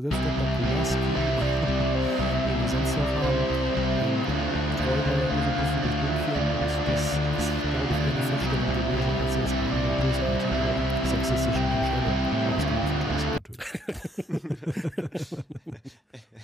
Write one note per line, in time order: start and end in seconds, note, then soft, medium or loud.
0.11 0.30 C2 medium
0.11 1.14 C3 medium
0.11 0.63 E3 medium
0.11 0.64 G3 medium
0.11 0.65 C4 medium
0.11 0.65 E4 medium
0.36 0.56 C2 medium
0.36 0.64 G3 medium
0.36 0.66 C4 medium
0.63 0.82 C2 medium
0.63 1.67 C3 medium
0.63 1.14 E3 medium
0.63 1.14 G3 medium
0.63 1.16 C4 medium
0.63 1.15 E4 medium
0.63 1.17 G4 medium
0.89 1.09 C2 medium
0.89 1.67 G3 soft
0.89 1.69 C4 medium
1.15 1.35 C2 medium
1.15 1.67 C3 medium
1.15 1.64 E3 medium
1.15 1.41 G3 medium
1.15 1.41 C4 medium
1.15 1.39 E4 medium
1.15 1.43 E5 loud
1.40 1.60 C2 medium
1.40 1.64 G3 medium
1.40 1.65 C4 medium
1.40 1.65 E4 medium
1.40 1.96 D5 loud
1.65 2.05 C2 medium
1.65 2.18 C3 medium
1.65 2.16 E3 medium
1.65 2.17 G3 medium
1.65 2.18 C4 medium
1.65 2.18 E4 medium
1.92 2.19 G3 medium
1.92 2.21 C4 medium
1.92 2.19 C5 medium
2.17 2.38 C2 medium
2.17 2.96 C3 medium
2.17 2.69 E3 medium
2.17 2.70 G3 medium
2.17 2.71 C4 medium
2.17 2.72 E4 medium
2.17 2.68 E5 medium
2.45 2.64 C2 medium
2.45 2.71 G3 medium
2.45 2.72 C4 medium
2.70 2.91 C2 medium
2.70 3.23 C3 medium
2.70 3.21 E3 medium
2.70 3.22 G3 medium
2.70 3.23 C4 medium
2.70 3.23 E4 medium
2.97 3.17 C2 medium
2.97 3.75 G3 medium
2.97 3.76 C4 medium
2.97 3.23 D5 loud
3.22 3.42 C2 medium
3.22 3.75 C3 medium
3.22 3.72 E3 medium
3.22 3.47 G3 medium
3.22 3.47 C4 medium
3.22 3.46 E4 medium
3.22 4.00 C5 loud
3.47 3.69 C2 medium
3.47 3.73 G3 soft
3.47 3.75 C4 medium
3.47 3.74 E4 medium
3.74 3.95 C2 medium
3.74 4.25 C3 medium
3.74 4.24 E3 medium
3.74 4.25 G3 medium
3.74 4.27 C4 medium
3.74 4.26 E4 medium
4.01 4.20 A2 medium
4.01 4.27 G3 medium
4.01 4.30 C4 medium
4.25 4.47 D2 medium
4.25 4.77 D3 medium
4.25 4.78 A3 medium
4.25 4.78 D4 medium
4.25 4.79 F4 medium
4.54 4.73 D2 medium
4.54 4.81 A3 medium
4.54 4.83 D4 medium
4.77 4.98 D2 medium
4.77 5.27 D3 medium
4.77 5.28 A3 medium
4.77 5.29 D4 medium
4.77 5.29 F4 medium
4.77 5.31 C5 medium
4.83 5.06 D4 medium
5.06 5.24 D2 medium
5.06 5.83 A3 medium
5.06 5.83 D4 medium
5.29 5.50 D2 medium
5.29 5.80 D3 medium
5.29 5.55 A3 loud
5.29 5.55 D4 medium
5.29 5.54 F4 medium
5.29 5.82 F5 loud
5.55 5.77 D2 medium
5.55 5.82 A3 medium
5.55 5.82 D4 medium
5.55 5.82 F4 medium
5.82 6.21 D2 medium
5.82 6.33 D3 medium
5.82 6.34 A3 medium
5.82 6.34 D4 medium
5.82 6.35 F4 medium
6.08 6.37 D4 medium
6.08 6.36 E5 loud
6.12 6.36 A3 medium
6.34 6.54 D2 medium
6.34 6.85 D3 medium
6.34 6.85 A3 medium
6.34 6.86 D4 medium
6.34 6.87 F4 medium
6.34 7.91 D5 loud
6.61 6.80 D2 medium
6.61 6.88 A3 medium
6.61 6.89 D4 medium
6.86 7.06 D2 medium
6.86 7.37 D3 medium
6.86 7.38 A3 medium
6.86 7.38 D4 medium
6.86 7.38 F4 medium
7.12 7.31 D2 medium
7.12 7.91 A3 soft
7.12 7.92 D4 medium
7.38 7.57 D2 medium
7.38 7.90 D3 medium
7.38 7.67 A3 medium
7.38 7.66 D4 medium
7.38 7.65 F4 medium
7.64 7.83 D2 medium
7.64 7.91 D4 medium
7.64 7.92 F4 medium
7.69 7.91 A3 medium
7.91 8.09 D2 medium
7.91 8.41 D3 medium
7.91 8.42 A3 medium
7.91 8.42 D4 medium
7.91 8.42 F4 medium
8.15 8.35 C3 medium
8.15 8.42 A3 medium
8.15 8.41 D4 medium
8.41 8.60 C2 medium
8.41 9.47 C3 medium
8.41 8.95 E3 medium
8.41 8.95 G3 medium
8.46 8.97 C4 medium
8.46 8.97 E4 medium
8.68 8.87 C2 medium
8.68 8.95 G3 medium
8.68 8.96 C4 medium
8.93 9.12 C2 medium
8.93 9.99 C3 medium
8.93 9.46 E3 medium
8.93 9.47 G3 medium
8.93 9.47 G4 medium
8.97 9.48 C4 medium
8.97 9.48 E4 medium
9.20 9.39 C2 medium
9.20 10.00 G3 medium
9.20 10.01 C4 medium
9.45 9.65 C2 medium
9.45 9.99 C3 medium
9.45 9.98 E3 medium
9.45 9.74 G3 medium
9.45 9.73 C4 loud
9.45 9.72 E4 medium
9.45 9.73 E5 loud
9.71 9.92 C2 medium
9.71 9.99 G3 medium
9.71 10.00 C4 medium
9.71 10.00 E4 medium
9.71 10.23 D5 loud
9.98 10.36 C2 medium
9.98 10.50 C3 medium
9.98 10.51 E3 medium
9.98 10.52 G3 medium
9.98 10.52 C4 medium
9.98 10.52 E4 medium
10.22 10.53 C4 medium
10.22 10.49 C5 medium
10.28 10.51 G3 medium
10.49 10.70 C2 medium
10.49 11.29 C3 medium
10.49 11.01 E3 medium
10.49 11.02 G3 medium
10.49 11.03 C4 medium
10.49 11.03 E4 medium
10.49 10.98 E5 loud
10.77 10.96 C2 medium
10.77 11.02 G3 medium
10.77 11.04 C4 medium
11.02 11.22 C2 medium
11.02 11.54 C3 medium
11.02 11.54 E3 medium
11.02 11.55 G3 medium
11.02 11.56 C4 medium
11.02 11.56 E4 medium
11.02 11.57 E5 loud
11.28 11.48 C2 medium
11.28 12.07 G3 medium
11.28 12.09 C4 medium
11.55 11.73 C2 medium
11.55 12.07 C3 medium
11.55 12.06 E3 medium
11.55 11.82 G3 medium
11.55 11.83 C4 medium
11.55 11.80 E4 loud
11.55 12.33 G5 loud
11.81 12.00 C2 medium
11.81 12.07 G3 medium
11.81 12.08 C4 medium
11.81 12.08 E4 medium
12.06 12.25 C2 medium
12.06 12.57 C3 medium
12.06 12.57 E3 medium
12.06 12.58 G3 medium
12.06 12.60 C4 medium
12.06 12.58 E4 medium
12.32 12.51 A2 medium
12.32 12.58 G3 medium
12.32 12.60 C4 medium
12.58 12.77 D2 medium
12.58 13.11 D3 medium
12.58 13.11 A3 medium
12.58 13.12 D4 medium
12.58 13.13 F4 medium
12.83 13.02 D2 medium
12.83 13.13 D4 medium
12.88 13.11 A3 medium
13.10 13.29 D2 medium
13.10 13.38 D3 medium
13.10 13.38 A3 medium
13.10 13.38 D4 medium
13.10 13.38 F4 medium
13.10 13.38 A4 medium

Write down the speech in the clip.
selbst Dr. Pulaski und wie wir sonst noch haben. Ähm, Treu war ja immer so ein bisschen das Dummchen und das ist, glaube ich, eher eine Feststellung gewesen als jetzt eine bösartige sexistische Unterstellung. Mal ausgenommen von Thorsten natürlich.